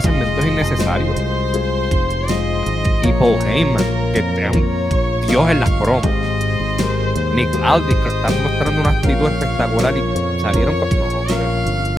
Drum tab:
HH |x-x-x-x-x-xxx-xx|x-x-x-x-x-x-x-xx|x-x-x-x-x-xxx-xx|x-x-x-x-x-xxx-xx|
SD |-o--o-------o---|-o--o-------o---|-o--o-------o---|-o--o-------o---|
BD |o---------o----o|o-------o-o---o-|o---------o----o|o-------o-o-----|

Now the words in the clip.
segmentos innecesarios. Y Paul Heyman, que es un dios en las promos. Nick Aldis, que Ah. está mostrando una actitud espectacular y salieron con... No, hombre, no.